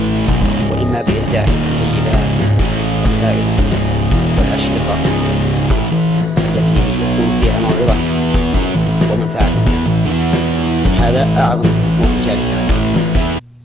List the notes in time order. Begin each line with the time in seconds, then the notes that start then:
Already playing: A1 A2 E3 A3 E4 B4
0.16 open hi-hat
0.27 B1 B2 F#3 C#4 G#4 D#5, kick
0.41 C#1 C#2 G#2, kick, open hi-hat
0.61 C#1 C#2 G#2
0.82 open hi-hat
1.07 C#1 C#2 G#2, snare, open hi-hat
1.27 C#1 C#2 G#2
1.46 D#1 D#2 A#2 D#3 D#4 A#4, kick, open hi-hat
1.61 snare
1.73 open hi-hat
2.13 C#1 C#2 G#2 C#3 C#4 G#4, kick, open hi-hat
2.39 C#1 C#2 G#2, snare, open hi-hat
2.59 A1 A2 E3 A3, kick
2.79 open hi-hat
3.05 A1 A2 E3 A3, kick, open hi-hat
3.45 open hi-hat
3.58 C#1 C#2 G#2 C#3, kick
3.71 snare, open hi-hat
4.11 E1 E2 B2 E3, kick, open hi-hat
4.37 C#1 C#2 G#2 C#3, kick, open hi-hat
4.78 D#1 D#2 A#2 D#3, open hi-hat
5.03 C#1 C#2 G#2 C#3, snare, open hi-hat
5.44 open hi-hat
5.70 A1 A2 E3 A3 E4 B4, kick, open hi-hat
5.89 A1 A2 E3
6.10 snare, open hi-hat
6.36 A1 A2 E3, snare, open hi-hat
6.55 A1 A2 E3
6.76 B1 B2 F#3 B3 F#4 C#5, kick, open hi-hat
7.03 open hi-hat
7.42 A1 A2 E3 A3 E4 B4, kick, open hi-hat
7.68 A1 A2 E3, snare, open hi-hat
7.88 E2 E3 B3 E4 F#4, kick
8.08 open hi-hat
8.34 kick, open hi-hat
8.54 F#2 F#3 A3 C#4 E4 B4, kick
8.74 A1 A2 E3, snare, open hi-hat
8.88 A1 A2 E3
9.00 snare, open hi-hat
9.40 E2 E3 B3, kick, open hi-hat
9.53 A1 A2 E3, snare
9.66 E2 E3 B3, kick, open hi-hat
9.86 A1 A2 E3
10.06 E2 E3 B3 E4 F#4, open hi-hat
10.32 snare, open hi-hat
10.73 open hi-hat
10.85 F#2 F#3 A3 C#4 E4 B4, kick
10.98 A1 A2 E3, kick, open hi-hat
11.18 A1 A2 E3
11.38 open hi-hat
11.63 A1 A2 E3, snare, open hi-hat
11.83 A1 A2 E3
12.02 B1 B2 F#3 B3 F#4 C#5, kick, open hi-hat
12.17 snare
12.29 open hi-hat
12.68 A1 A2 E3 A3 E4 B4, kick, open hi-hat
12.94 A1 A2 E3, snare, open hi-hat
13.15 E2 E3 B3 E4, kick
13.35 open hi-hat